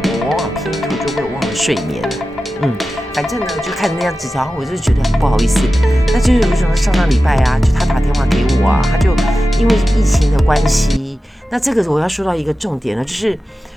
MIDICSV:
0, 0, Header, 1, 7, 480
1, 0, Start_track
1, 0, Key_signature, -1, "minor"
1, 0, Tempo, 344828
1, 1023, Time_signature, 4, 2, 24, 8
1, 15273, End_track
2, 0, Start_track
2, 0, Title_t, "Synth pluck"
2, 0, Program_c, 0, 84
2, 437, Note_on_c, 0, 69, 94
2, 719, Note_off_c, 0, 69, 0
2, 914, Note_on_c, 0, 67, 92
2, 1198, Note_off_c, 0, 67, 0
2, 1635, Note_on_c, 0, 69, 91
2, 1918, Note_off_c, 0, 69, 0
2, 2836, Note_on_c, 0, 67, 91
2, 3317, Note_off_c, 0, 67, 0
2, 8118, Note_on_c, 0, 69, 89
2, 8400, Note_off_c, 0, 69, 0
2, 8462, Note_on_c, 0, 69, 93
2, 8756, Note_off_c, 0, 69, 0
2, 8941, Note_on_c, 0, 67, 94
2, 9422, Note_off_c, 0, 67, 0
2, 15273, End_track
3, 0, Start_track
3, 0, Title_t, "Cello section"
3, 0, Program_c, 1, 48
3, 0, Note_on_c, 1, 50, 82
3, 0, Note_on_c, 1, 55, 76
3, 0, Note_on_c, 1, 64, 89
3, 2929, Note_off_c, 1, 64, 0
3, 2941, Note_on_c, 1, 67, 96
3, 6726, Note_off_c, 1, 55, 0
3, 6729, Note_off_c, 1, 50, 0
3, 6770, Note_off_c, 1, 67, 0
3, 6780, Note_on_c, 1, 64, 96
3, 6781, Note_on_c, 1, 57, 80
3, 6782, Note_on_c, 1, 50, 90
3, 10610, Note_off_c, 1, 64, 0
3, 10622, Note_on_c, 1, 65, 98
3, 14450, Note_off_c, 1, 65, 0
3, 14463, Note_on_c, 1, 64, 93
3, 15273, Note_off_c, 1, 50, 0
3, 15273, Note_off_c, 1, 57, 0
3, 15273, Note_off_c, 1, 64, 0
3, 15273, End_track
4, 0, Start_track
4, 0, Title_t, "Kalimba"
4, 0, Program_c, 2, 108
4, 63, Note_on_c, 2, 62, 84
4, 522, Note_off_c, 2, 62, 0
4, 541, Note_on_c, 2, 69, 75
4, 1001, Note_off_c, 2, 69, 0
4, 1021, Note_on_c, 2, 50, 86
4, 1251, Note_off_c, 2, 50, 0
4, 1501, Note_on_c, 2, 62, 75
4, 1960, Note_off_c, 2, 62, 0
4, 1981, Note_on_c, 2, 69, 86
4, 2441, Note_off_c, 2, 69, 0
4, 2463, Note_on_c, 2, 50, 79
4, 2692, Note_off_c, 2, 50, 0
4, 2942, Note_on_c, 2, 62, 88
4, 3401, Note_off_c, 2, 62, 0
4, 3422, Note_on_c, 2, 69, 75
4, 3881, Note_off_c, 2, 69, 0
4, 3901, Note_on_c, 2, 50, 81
4, 4131, Note_off_c, 2, 50, 0
4, 4382, Note_on_c, 2, 62, 78
4, 4841, Note_off_c, 2, 62, 0
4, 4862, Note_on_c, 2, 69, 84
4, 5321, Note_off_c, 2, 69, 0
4, 5341, Note_on_c, 2, 50, 76
4, 5571, Note_off_c, 2, 50, 0
4, 6783, Note_on_c, 2, 62, 85
4, 7242, Note_off_c, 2, 62, 0
4, 7264, Note_on_c, 2, 69, 76
4, 7722, Note_off_c, 2, 69, 0
4, 7744, Note_on_c, 2, 50, 82
4, 7973, Note_off_c, 2, 50, 0
4, 8225, Note_on_c, 2, 62, 79
4, 8683, Note_off_c, 2, 62, 0
4, 8704, Note_on_c, 2, 69, 88
4, 9162, Note_off_c, 2, 69, 0
4, 9184, Note_on_c, 2, 50, 75
4, 9413, Note_off_c, 2, 50, 0
4, 9663, Note_on_c, 2, 62, 85
4, 10122, Note_off_c, 2, 62, 0
4, 10143, Note_on_c, 2, 69, 79
4, 10602, Note_off_c, 2, 69, 0
4, 10622, Note_on_c, 2, 50, 84
4, 10852, Note_off_c, 2, 50, 0
4, 11101, Note_on_c, 2, 62, 78
4, 11561, Note_off_c, 2, 62, 0
4, 11581, Note_on_c, 2, 69, 88
4, 12041, Note_off_c, 2, 69, 0
4, 12062, Note_on_c, 2, 50, 78
4, 12292, Note_off_c, 2, 50, 0
4, 12540, Note_on_c, 2, 62, 88
4, 13000, Note_off_c, 2, 62, 0
4, 13021, Note_on_c, 2, 69, 73
4, 13481, Note_off_c, 2, 69, 0
4, 13501, Note_on_c, 2, 50, 82
4, 13731, Note_off_c, 2, 50, 0
4, 13980, Note_on_c, 2, 62, 78
4, 14211, Note_off_c, 2, 62, 0
4, 14461, Note_on_c, 2, 69, 84
4, 14921, Note_off_c, 2, 69, 0
4, 14941, Note_on_c, 2, 50, 81
4, 15171, Note_off_c, 2, 50, 0
4, 15273, End_track
5, 0, Start_track
5, 0, Title_t, "Synth texture"
5, 0, Program_c, 3, 99
5, 0, Note_on_c, 3, 53, 80
5, 0, Note_on_c, 3, 57, 80
5, 5826, Note_off_c, 3, 57, 0
5, 5848, Note_off_c, 3, 53, 0
5, 15273, End_track
6, 0, Start_track
6, 0, Title_t, "Detuned saw bass"
6, 0, Program_c, 4, 39
6, 6783, Note_on_c, 4, 26, 98
6, 7501, Note_on_c, 4, 29, 81
6, 7521, Note_off_c, 4, 26, 0
6, 7968, Note_off_c, 4, 29, 0
6, 7984, Note_on_c, 4, 36, 106
6, 8357, Note_on_c, 4, 26, 103
6, 8378, Note_off_c, 4, 36, 0
6, 9424, Note_on_c, 4, 29, 81
6, 9445, Note_off_c, 4, 26, 0
6, 9903, Note_on_c, 4, 38, 106
6, 9924, Note_off_c, 4, 29, 0
6, 10142, Note_on_c, 4, 26, 85
6, 10163, Note_off_c, 4, 38, 0
6, 10609, Note_off_c, 4, 26, 0
6, 10621, Note_on_c, 4, 26, 108
6, 11341, Note_on_c, 4, 29, 78
6, 11362, Note_off_c, 4, 26, 0
6, 11808, Note_off_c, 4, 29, 0
6, 11822, Note_on_c, 4, 36, 110
6, 12198, Note_on_c, 4, 26, 99
6, 12218, Note_off_c, 4, 36, 0
6, 13263, Note_on_c, 4, 29, 79
6, 13284, Note_off_c, 4, 26, 0
6, 13743, Note_on_c, 4, 31, 106
6, 13763, Note_off_c, 4, 29, 0
6, 14449, Note_off_c, 4, 31, 0
6, 14463, Note_on_c, 4, 26, 104
6, 15183, Note_on_c, 4, 29, 80
6, 15203, Note_off_c, 4, 26, 0
6, 15273, Note_off_c, 4, 29, 0
6, 15273, End_track
7, 0, Start_track
7, 0, Title_t, "Drums"
7, 58, Note_on_c, 9, 38, 117
7, 58, Note_on_c, 9, 42, 72
7, 194, Note_off_c, 9, 42, 0
7, 194, Note_on_c, 9, 42, 36
7, 197, Note_off_c, 9, 38, 0
7, 299, Note_on_c, 9, 77, 76
7, 333, Note_off_c, 9, 42, 0
7, 438, Note_off_c, 9, 77, 0
7, 539, Note_on_c, 9, 42, 64
7, 539, Note_on_c, 9, 77, 52
7, 678, Note_off_c, 9, 42, 0
7, 678, Note_off_c, 9, 77, 0
7, 780, Note_on_c, 9, 77, 53
7, 919, Note_off_c, 9, 77, 0
7, 1019, Note_on_c, 9, 42, 70
7, 1154, Note_on_c, 9, 77, 80
7, 1158, Note_off_c, 9, 42, 0
7, 1257, Note_on_c, 9, 38, 59
7, 1293, Note_off_c, 9, 77, 0
7, 1394, Note_on_c, 9, 77, 51
7, 1397, Note_off_c, 9, 38, 0
7, 1500, Note_on_c, 9, 42, 68
7, 1533, Note_off_c, 9, 77, 0
7, 1633, Note_on_c, 9, 77, 52
7, 1639, Note_off_c, 9, 42, 0
7, 1772, Note_off_c, 9, 77, 0
7, 1978, Note_on_c, 9, 38, 116
7, 1978, Note_on_c, 9, 42, 80
7, 1978, Note_on_c, 9, 77, 78
7, 2115, Note_off_c, 9, 42, 0
7, 2115, Note_on_c, 9, 42, 34
7, 2117, Note_off_c, 9, 38, 0
7, 2117, Note_off_c, 9, 77, 0
7, 2221, Note_on_c, 9, 77, 52
7, 2254, Note_off_c, 9, 42, 0
7, 2360, Note_off_c, 9, 77, 0
7, 2460, Note_on_c, 9, 42, 62
7, 2460, Note_on_c, 9, 77, 54
7, 2599, Note_off_c, 9, 42, 0
7, 2599, Note_off_c, 9, 77, 0
7, 2834, Note_on_c, 9, 77, 76
7, 2939, Note_on_c, 9, 42, 80
7, 2973, Note_off_c, 9, 77, 0
7, 3075, Note_on_c, 9, 77, 58
7, 3078, Note_off_c, 9, 42, 0
7, 3214, Note_off_c, 9, 77, 0
7, 3313, Note_on_c, 9, 77, 56
7, 3418, Note_on_c, 9, 42, 65
7, 3452, Note_off_c, 9, 77, 0
7, 3558, Note_off_c, 9, 42, 0
7, 3660, Note_on_c, 9, 77, 83
7, 3799, Note_off_c, 9, 77, 0
7, 3900, Note_on_c, 9, 38, 121
7, 3900, Note_on_c, 9, 42, 77
7, 3900, Note_on_c, 9, 77, 55
7, 4033, Note_off_c, 9, 42, 0
7, 4033, Note_on_c, 9, 42, 37
7, 4039, Note_off_c, 9, 38, 0
7, 4039, Note_off_c, 9, 77, 0
7, 4139, Note_on_c, 9, 77, 56
7, 4172, Note_off_c, 9, 42, 0
7, 4278, Note_off_c, 9, 77, 0
7, 4379, Note_on_c, 9, 42, 65
7, 4512, Note_on_c, 9, 77, 82
7, 4518, Note_off_c, 9, 42, 0
7, 4652, Note_off_c, 9, 77, 0
7, 4754, Note_on_c, 9, 77, 58
7, 4858, Note_on_c, 9, 42, 80
7, 4893, Note_off_c, 9, 77, 0
7, 4993, Note_on_c, 9, 77, 57
7, 4998, Note_off_c, 9, 42, 0
7, 5102, Note_on_c, 9, 38, 61
7, 5132, Note_off_c, 9, 77, 0
7, 5241, Note_off_c, 9, 38, 0
7, 5341, Note_on_c, 9, 42, 69
7, 5341, Note_on_c, 9, 77, 86
7, 5480, Note_off_c, 9, 42, 0
7, 5480, Note_off_c, 9, 77, 0
7, 5581, Note_on_c, 9, 42, 39
7, 5581, Note_on_c, 9, 77, 60
7, 5720, Note_off_c, 9, 42, 0
7, 5720, Note_off_c, 9, 77, 0
7, 6782, Note_on_c, 9, 36, 115
7, 6921, Note_off_c, 9, 36, 0
7, 7022, Note_on_c, 9, 42, 85
7, 7022, Note_on_c, 9, 77, 53
7, 7154, Note_off_c, 9, 77, 0
7, 7154, Note_on_c, 9, 77, 84
7, 7162, Note_off_c, 9, 42, 0
7, 7294, Note_off_c, 9, 77, 0
7, 7502, Note_on_c, 9, 42, 76
7, 7641, Note_off_c, 9, 42, 0
7, 7742, Note_on_c, 9, 38, 126
7, 7881, Note_off_c, 9, 38, 0
7, 7982, Note_on_c, 9, 42, 86
7, 8121, Note_off_c, 9, 42, 0
7, 8463, Note_on_c, 9, 42, 71
7, 8602, Note_off_c, 9, 42, 0
7, 8702, Note_on_c, 9, 36, 110
7, 8841, Note_off_c, 9, 36, 0
7, 8942, Note_on_c, 9, 38, 66
7, 8942, Note_on_c, 9, 42, 85
7, 8942, Note_on_c, 9, 77, 56
7, 9076, Note_off_c, 9, 77, 0
7, 9076, Note_on_c, 9, 77, 84
7, 9081, Note_off_c, 9, 38, 0
7, 9081, Note_off_c, 9, 42, 0
7, 9215, Note_off_c, 9, 77, 0
7, 9420, Note_on_c, 9, 42, 70
7, 9560, Note_off_c, 9, 42, 0
7, 9659, Note_on_c, 9, 38, 118
7, 9799, Note_off_c, 9, 38, 0
7, 9900, Note_on_c, 9, 42, 82
7, 10040, Note_off_c, 9, 42, 0
7, 10274, Note_on_c, 9, 77, 52
7, 10276, Note_on_c, 9, 36, 105
7, 10378, Note_on_c, 9, 42, 73
7, 10414, Note_off_c, 9, 77, 0
7, 10416, Note_off_c, 9, 36, 0
7, 10517, Note_off_c, 9, 42, 0
7, 10621, Note_on_c, 9, 36, 121
7, 10761, Note_off_c, 9, 36, 0
7, 10861, Note_on_c, 9, 42, 84
7, 10861, Note_on_c, 9, 77, 53
7, 10995, Note_off_c, 9, 77, 0
7, 10995, Note_on_c, 9, 77, 83
7, 11000, Note_off_c, 9, 42, 0
7, 11135, Note_off_c, 9, 77, 0
7, 11340, Note_on_c, 9, 42, 70
7, 11480, Note_off_c, 9, 42, 0
7, 11579, Note_on_c, 9, 38, 127
7, 11718, Note_off_c, 9, 38, 0
7, 11819, Note_on_c, 9, 42, 77
7, 11959, Note_off_c, 9, 42, 0
7, 12300, Note_on_c, 9, 42, 71
7, 12439, Note_off_c, 9, 42, 0
7, 12542, Note_on_c, 9, 36, 116
7, 12681, Note_off_c, 9, 36, 0
7, 12781, Note_on_c, 9, 38, 64
7, 12781, Note_on_c, 9, 42, 83
7, 12781, Note_on_c, 9, 77, 50
7, 12915, Note_off_c, 9, 77, 0
7, 12915, Note_on_c, 9, 77, 78
7, 12920, Note_off_c, 9, 38, 0
7, 12920, Note_off_c, 9, 42, 0
7, 13054, Note_off_c, 9, 77, 0
7, 13261, Note_on_c, 9, 42, 67
7, 13400, Note_off_c, 9, 42, 0
7, 13500, Note_on_c, 9, 38, 122
7, 13639, Note_off_c, 9, 38, 0
7, 13739, Note_on_c, 9, 42, 77
7, 13879, Note_off_c, 9, 42, 0
7, 14116, Note_on_c, 9, 77, 49
7, 14117, Note_on_c, 9, 36, 107
7, 14220, Note_on_c, 9, 42, 66
7, 14256, Note_off_c, 9, 36, 0
7, 14256, Note_off_c, 9, 77, 0
7, 14359, Note_off_c, 9, 42, 0
7, 14462, Note_on_c, 9, 36, 111
7, 14601, Note_off_c, 9, 36, 0
7, 14700, Note_on_c, 9, 42, 81
7, 14700, Note_on_c, 9, 77, 55
7, 14833, Note_off_c, 9, 77, 0
7, 14833, Note_on_c, 9, 77, 81
7, 14839, Note_off_c, 9, 42, 0
7, 14972, Note_off_c, 9, 77, 0
7, 15177, Note_on_c, 9, 42, 68
7, 15273, Note_off_c, 9, 42, 0
7, 15273, End_track
0, 0, End_of_file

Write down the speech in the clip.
我往往拼图就会忘了睡眠了。嗯，反正呢，就看着那张纸条，我就觉得很不好意思。那就是为什么上上礼拜啊，就他打电话给我啊，他就因为疫情的关系，那这个我要说到一个重点了，就是，